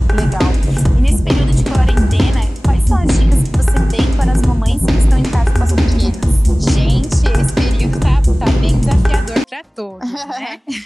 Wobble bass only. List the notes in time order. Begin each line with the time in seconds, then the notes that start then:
0.18 F#1
0.63 F#1
0.85 F#1
1.08 C#2
1.22 F#1
1.53 E1
1.75 C#2
1.97 C#2
2.11 F#2
2.65 G#1
2.87 D#2
3.01 G#1
3.32 F#1
3.76 G#1
4.21 G#1
4.44 G#1
4.66 D#2
4.80 G#1
5.11 F#1
5.56 D#2
6.23 F#1
6.45 C#2
6.59 F#1
6.90 E1
7.35 F#1
7.79 F#1
8.02 F#1
8.24 C#2
8.38 F#1
8.69 E1
8.91 C#2